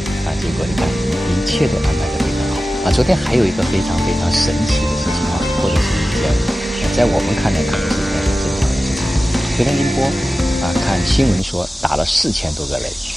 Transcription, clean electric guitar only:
X:1
M:4/4
L:1/8
Q:1/4=84
K:Gm
V:1 name="Clean electric guitar"
G, G, B, D B, G D G | F, A, D A D c A c | G, B, G, D G, B, D G, | C, F, F, F F, C F G, |]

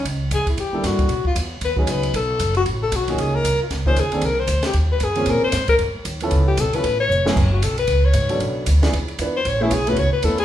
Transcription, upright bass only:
X:1
M:4/4
L:1/8
Q:"Swing" 1/4=230
K:Db
V:1 name="Upright bass" clef=bass
D,,2 F,,2 =E,, z =G,,2 | =B,, z =E,,2 ^D,,2 ^C,,2 | =B,,,2 ^F,,,2 =A,,,2 B,,,2 | D,,2 C,, z D,,2 E,, z |
C,,2 =D,,2 E,,2 G,,2 | B,, z A,,2 F,, z E,,2 | D,,2 _C,, z =A,,,2 F,,,2 | [K:F#m] F,,,2 B,,,2 C,,2 G,,2 |
B,,,2 D,,2 E,,2 ^E,,2 | A,,,2 B,,,2 C,, z E,,2 |]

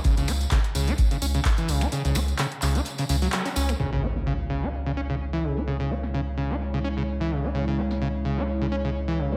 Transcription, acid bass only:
X:1
M:4/4
L:1/16
Q:"Swing 16ths" 1/4=128
K:C#m
V:1 name="Acid bass" clef=bass
C, C, E z C, z C, E z C, C C, z E, C, E | C, C, E z C, z C, E z C, C, F, F, C C G, | C, C, E z C, z C, E z C, C C, z E, C, E | C, C, E z C, z C, E z C, C C, z E, C, E |
C, C, E z C, z C, E z C, C C, z E, C, E |]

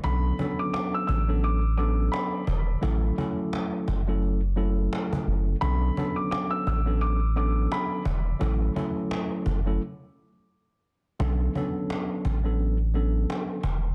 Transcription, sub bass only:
X:1
M:4/4
L:1/8
Q:"Swing 16ths" 1/4=86
K:Bm
V:1 name="Sub bass" clef=bass
B,,, z2 A,,,3 z E,,, | A,,, z2 F,,,3 z F,,, | B,,, z2 A,,,3 z E,,, | A,,, z2 F,,, z4 |
B,,, z2 A,,,3 z E,,, |]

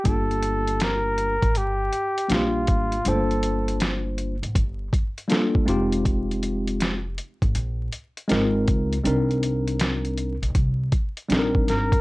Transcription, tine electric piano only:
X:1
M:4/4
L:1/8
Q:"Swing 16ths" 1/4=80
K:Gphr
V:1 name="Tine electric piano"
[G,B,DFG]3 z3 [G,B,DFG]2 | [G,=A,B,DFc]3 z3 [G,B,DF=A] [_A,CEFG]- | [A,CEFG]2 z4 [A,CEFB]2 | [G,CDEB]3 z3 [G,CDE=AB]2 |]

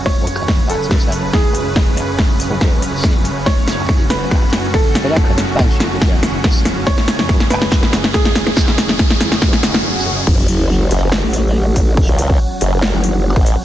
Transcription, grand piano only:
X:1
M:4/4
L:1/8
Q:1/4=141
K:F#m
V:1 name="Grand piano"
c3 A3 G2- | G8 | c3 B3 A2- | A8 |
c3 B3 G2- | G6 z2 | z8 | z8 |]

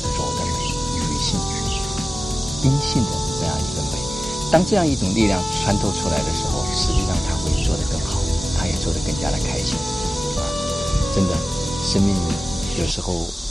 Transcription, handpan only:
X:1
M:4/4
L:1/16
Q:"Swing 16ths" 1/4=93
K:Em
V:1 name="Handpan" clef=bass
B, A, F, D, B, A, F, D, B, A, F, D, B, A, F, D, | B, A, F, D, B, A, F, D, B, A, F, D, B, A, F, D, | B, G, E, D, B, G, E, D, B, G, E, D, B, G, E, D, | B, G, E, D, B, G, E, D, B, G, E, D, B, G, E, D, |
B, G, F, D, B, G, F, D, B, G, F, D, B, G, F, D, |]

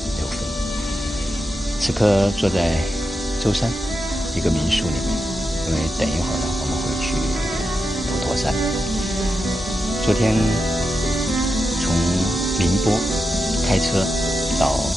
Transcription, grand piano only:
X:1
M:4/4
L:1/8
Q:1/4=129
K:G
V:1 name="Grand piano"
D,, B, D D, D,, A, D A,, | G,, B, D, D D, B, D, D | C,, C C, E C,, C C, E | C,, D C, F C,, D C, F |
B,,, D B,, G B,,, D B,, G | B,,, D F,, F E,, D B,, G | A,, C E, E D,, D A,, F | E,, B, B,, E E,, [^CG] D,, [DF] |]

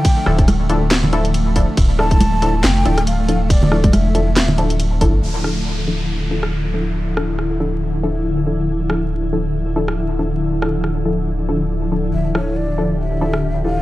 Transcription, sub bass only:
X:1
M:4/4
L:1/8
Q:"Swing 16ths" 1/4=139
K:Dm
V:1 name="Sub bass" clef=bass
z D,,,6 z | D,,,4 F,,, D,,,3- | D,,,2 E,,,2 D,,,3 G,,, | z8 |
z8 | z8 | z8 | D,,,8 |]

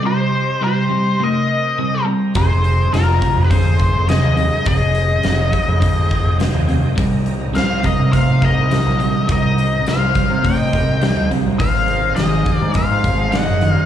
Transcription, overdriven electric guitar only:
X:1
M:4/4
L:1/8
Q:1/4=104
K:Cm
V:1 name="Overdriven electric guitar" clef=bass
[C,G,]2 [C,G,] [C,G,] [C,=A,]2 [C,G,] [C,G,] | [F,,C,]2 [F,,C,] [F,,C,] [F,,D,]2 [F,,C,] [F,,C,] | [F,,C,]2 [F,,C,] [F,,C,] [F,,D,]2 [F,,C,] [F,,C,] | [C,G,]2 [C,G,] [C,G,] [C,=A,]2 [C,G,] [C,G,] |
[C,G,]2 [C,G,] [C,G,] [C,=A,]2 [C,G,] [C,G,] | [A,,E,]2 [A,,E,] [A,,E,] [A,,F,]2 [A,,E,] [A,,E,] |]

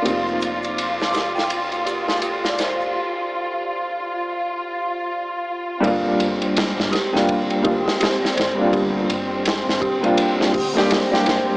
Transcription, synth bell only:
X:1
M:4/4
L:1/16
Q:"Swing 16ths" 1/4=83
K:Gm
V:1 name="Synth bell"
G4 z2 G g z2 G G G d c z | z16 | G4 z2 G g z2 G G G d c z | G4 z2 G g z2 G G G d c z |]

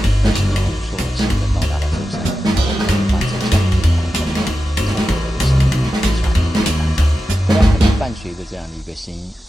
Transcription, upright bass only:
X:1
M:4/4
L:1/8
Q:"Swing" 1/4=190
K:G
V:1 name="Upright bass" clef=bass
G,,,2 F,,,2 A,,,2 B,,,2 | G,,,2 D,,2 G,,2 F,,2 | A,,2 G,,2 B,,2 F,,2 | E,,2 _E,,2 D,,2 G,,, z |
A,,,2 C,,2 B,,, z A,,,2 | E,,2 _E,,2 D,, z F,,2 | G,,, G,,, z6 |]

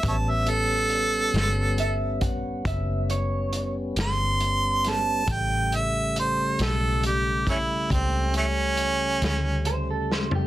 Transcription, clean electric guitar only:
X:1
M:12/8
L:1/16
Q:3/8=46
K:Amix
V:1 name="Clean electric guitar"
z8 e2 f2 e2 c3 z6 z | z16 z4 =c A c G |]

